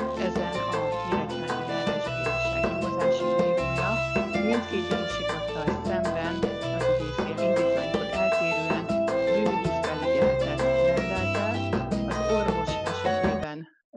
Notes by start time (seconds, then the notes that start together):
Already playing: D2 D3 C5
0.00 A3 C4 F4
0.15 A3 C4 F4 A4, high conga, maracas
0.34 D3 A3 C4 F4 D5, high bongo, high conga, short guiro, maracas
0.53 A1 C4, high conga, short guiro, maracas
0.72 A4 C5, muted nylon-string guitar stroke, high bongo, high conga, long guiro, maracas
0.91 F4 A4, high conga, maracas
1.10 E1 D3 A3 C4 F4, high bongo, low bongo, high conga, short guiro, maracas
1.29 A3 C4 F4 B4, short guiro, maracas
1.48 B2 D3 G#3 B3 E4, high bongo, high conga, long guiro, maracas
1.67 D3 G#3 B3 E4 D5, high bongo, high conga, maracas
1.86 D3 G#3 B3 D4 E4, high bongo, high conga, short guiro, maracas
2.04 B1 B4 E5, high bongo, high conga, short guiro, maracas
2.24 muted nylon-string guitar stroke, high bongo, high conga, long guiro, maracas
2.44 E4, high bongo, high conga, maracas
2.62 F1 D3 G#3 B3 E4, high bongo, low bongo, high conga, short guiro, maracas
2.81 D3 G#3 B3 E4 C5, high conga, short guiro, maracas
3.00 C3 E3 A3 C4 F4 C5, high bongo, high conga, long guiro, maracas
3.19 E3 A3 C4 F4 C5, high conga, maracas
3.38 A3, high bongo, high conga, short guiro, maracas
3.58 C2 C4 E5, high conga, short guiro, maracas
3.76 F4, muted nylon-string guitar stroke, high bongo, high conga, long guiro, maracas
3.95 E4, high conga, maracas
4.14 F2 E3 A3 C4 F4, high bongo, low bongo, high conga, short guiro, maracas
4.33 E3 A3 C4 F4 D5 F5, high conga, short guiro, maracas
4.52 D3 A3 D4 F4 D5, high bongo, high conga, long guiro, maracas
4.71 A3 D4 F4, high bongo, high conga, maracas
4.90 D3 A3 D4 F4, high bongo, high conga, short guiro, maracas
5.10 A1 D5, high bongo, high conga, short guiro, maracas
5.28 muted nylon-string guitar stroke, high bongo, high conga, long guiro, maracas
5.48 A4, high bongo, high conga, maracas
5.66 E1 D3 A3 D4 F4, high bongo, low bongo, high conga, short guiro, maracas
5.84 A3 D4 F4 E5, high conga, short guiro, maracas
6.04 B2 E3 G#3 B3 E4, high bongo, high conga, long guiro, maracas
6.23 E3 G#3 B3 E4 B4, high conga, maracas
6.42 E3 G#3 B3 E4 D5, high bongo, high conga, short guiro, maracas
6.61 B1 E4, high conga, short guiro, maracas
6.80 B4 C5, muted nylon-string guitar stroke, high bongo, high conga, long guiro, maracas
6.99 G#4 B4, high conga, maracas
7.17 A1 E3 G#3 B3 E4, high bongo, low bongo, high conga, short guiro, maracas
7.37 E3 G#3 B3 E4 C5 E5, short guiro, maracas
7.55 E3 G3 C4 E4, high bongo, high conga, long guiro, maracas
7.74 G3 C4 E4 D5, high bongo, high conga, maracas
7.94 E3 G3 C4 E4 G4, high bongo, high conga, short guiro, maracas
8.12 E2 E5, high bongo, high conga, short guiro, maracas
8.31 muted nylon-string guitar stroke, high bongo, high conga, long guiro, maracas
8.51 A4, high bongo, high conga, maracas
8.69 A1 E3 G3 C4 E4, high bongo, low bongo, high conga, short guiro, maracas
8.88 G3 C4 E4 E5, high conga, short guiro, maracas
9.07 E3 G3 C4 E4 C5, high bongo, high conga, long guiro, maracas
9.27 A4, high conga, maracas
9.45 A4, high bongo, high conga, short guiro, maracas
9.64 E2 E5, high conga, low conga, short guiro, maracas
9.82 A4 B4, muted nylon-string guitar stroke, high bongo, high conga, long guiro, maracas
10.01 G3 C4 E4 G4 C5, high conga, maracas
10.21 C2 E3, high bongo, low bongo, high conga, short guiro, maracas
10.39 G3 C4 E4 D5 E5, short guiro, maracas
10.58 C3 E3 A#3 C4 E4 C5, high bongo, high conga, long guiro, maracas
10.78 high bongo, high conga, maracas
10.97 A#4 E5, high bongo, high conga, short guiro, maracas
11.16 G2 E4, high bongo, high conga, short guiro, maracas
11.34 muted nylon-string guitar stroke, high bongo, high conga, long guiro, maracas
11.53 E3 A#3 C4 E4 G4, high bongo, high conga, maracas
11.72 B1 E3 A#3 C4 E4, high bongo, low bongo, high conga, short guiro, maracas
11.91 E3 A#3 C4 E4 D#5, high conga, short guiro, maracas
12.11 B2 D#3 A3 B3 F#4 D#5, high bongo, high conga, long guiro, maracas
12.29 A4, high conga, maracas
12.48 A4, high bongo, high conga, short guiro, maracas
12.67 F#2 D#5, high conga, low conga, short guiro, maracas
12.86 A4 B4, muted nylon-string guitar stroke, high bongo, high conga, long guiro, maracas
13.04 D#3 A3 B3 F#4 C#5, high conga, maracas
13.23 E2 D#3 A3 B3 F#4, high bongo, low bongo, high conga, short guiro, maracas